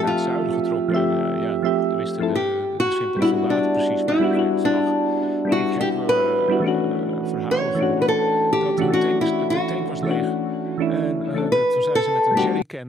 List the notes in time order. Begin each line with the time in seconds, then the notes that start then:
Already playing: F3 A3 C4 G4 E5
0.07 F4
0.88 F3 A3 C4
0.94 G4 E5
1.62 F3 A3 C4 G4 E5
2.19 F3 A3 C4 E4 A4
2.35 G4
2.80 F#4
3.17 G3 B3
3.21 D4 E4 F#4
3.50 D4
4.08 E4
4.20 G3 B3 D4 E4
4.24 F#4
4.31 G3 B3 D4
4.37 E4 F#4
4.65 D4
5.45 G3 B3
5.49 D4 E4 F#4
5.81 G4
6.09 B4
6.48 G3 B3 D4 E4 F#4
6.60 E3 A3
6.64 C#4 D4 F#4
7.51 C#5
7.75 E3 A3 C#4
7.81 D4 F#4
8.02 B4
8.08 A4
8.53 G4
8.78 E3 A3 C#4 D4 F#4
8.88 E3 A3
8.92 C#4 D4 F#4
9.21 E4
9.50 F#4
10.03 E3 A3 C#4
10.09 D4 F#4
10.78 E3 A3 C#4 D4
10.82 E4
11.34 E3 A3 C#4 D4 A4
11.52 B4
11.95 A4
12.31 G3 A3
12.35 B3 D4 F#4 G4